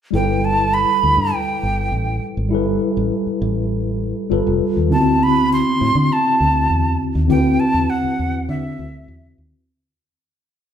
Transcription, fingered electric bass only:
0.13 0.84 G1 loud
1.03 1.16 D2 medium
1.17 1.31 G2 medium
1.63 1.89 G1 medium
1.92 2.19 A1 medium
2.37 2.52 G#1 medium
2.52 2.78 G1 loud
2.97 3.10 A1 medium
3.27 muted fingered electric bass stroke soft
3.42 4.12 A1 medium
4.31 4.45 G1 medium
4.47 4.60 F1 medium
4.77 4.92 D#2 medium
4.92 5.62 D2 loud
5.81 5.94 A2 medium
5.95 6.08 D3 medium
6.40 6.67 D2 medium
6.70 6.96 E2 medium
7.15 7.28 D#2 medium
7.30 7.56 D2 loud
7.74 7.87 E2 medium
8.04 muted fingered electric bass stroke soft
8.19 8.46 E2 medium
8.49 8.75 D3 loud
8.79 9.05 D2 medium
9.08 9.35 E2 medium
9.38 9.51 D#2 medium

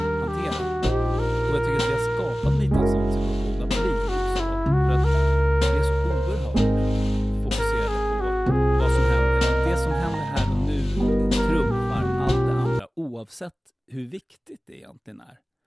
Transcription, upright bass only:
0.00 0.80 D#2 medium
0.84 2.39 A#1 medium
2.43 2.73 C#2 medium
2.74 4.61 F#1 medium
4.66 6.52 C#2 medium
6.56 8.42 G#1 medium
8.46 10.01 C2 medium
10.04 10.34 G#1 medium
10.37 11.61 G1 medium
11.64 11.94 A#1 medium
11.95 12.25 F1 medium
12.27 12.79 B1 medium

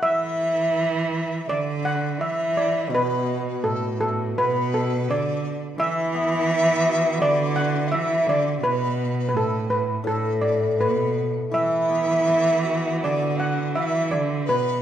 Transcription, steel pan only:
0.03 1.53 E5 loud
1.49 1.86 D5 loud
1.85 2.18 F#5 medium
2.21 2.58 E5 medium
2.57 2.90 D5 medium
2.95 3.68 B4 medium
3.64 3.99 A4 medium
4.01 4.38 A4 medium
4.38 4.75 B4 medium
4.74 5.10 A4 medium
5.11 5.59 D5 medium
5.80 7.26 E5 loud
7.22 7.59 D5 loud
7.56 7.90 F#5 medium
7.92 8.29 E5 medium
8.29 8.65 D5 medium
8.63 9.28 B4 medium
9.29 9.35 B4 medium
9.37 9.72 A4 medium
9.70 10.07 B4 medium
10.07 10.44 A4 medium
10.42 10.80 D5 medium
10.81 11.32 B4 medium
11.54 13.07 E5 medium
13.04 13.38 D5 medium
13.40 13.73 F#5 medium
13.75 14.12 E5 medium
14.11 14.48 D5 medium
14.49 14.81 B4 medium

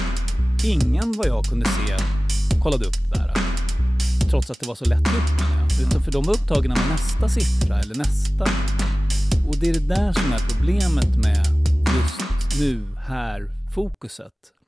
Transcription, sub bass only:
0.00 0.36 E1 medium
0.38 1.00 B1 medium
1.23 2.49 G1 loud
2.51 3.77 E1 loud
3.79 4.41 B1 medium
4.85 5.68 D2 medium
5.70 5.90 B1 loud
5.91 7.17 E1 medium
7.19 7.81 B1 medium
8.04 9.30 G1 loud
9.32 10.58 E1 medium
10.59 11.22 B1 medium
11.23 12.07 D2 loud
12.30 12.71 E1 loud
12.72 13.95 E1 medium

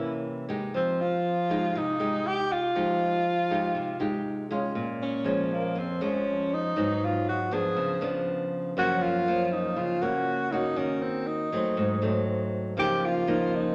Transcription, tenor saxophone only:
0.00 0.25 E4 medium
0.76 1.03 C4 medium
1.01 1.79 F4 medium
1.78 2.28 D#4 loud
2.27 2.54 G4 loud
2.53 4.27 F4 loud
5.03 5.55 C#4 medium
5.53 5.81 A#3 medium
5.79 6.04 C4 medium
6.03 6.56 C#4 medium
6.54 7.06 D#4 loud
7.04 7.28 F4 medium
7.29 7.55 F#4 medium
7.54 8.03 G#4 medium
8.79 9.04 F#4 loud
9.02 9.54 F4 loud
9.53 9.79 D#4 medium
9.78 10.04 F4 loud
10.02 10.54 F#4 loud
10.52 10.79 D#4 medium
10.78 11.04 C#4 medium
11.02 11.29 C4 medium
11.27 12.27 D#4 medium
12.79 13.07 G4 loud
13.06 13.57 F4 medium
13.56 13.74 D#4 medium

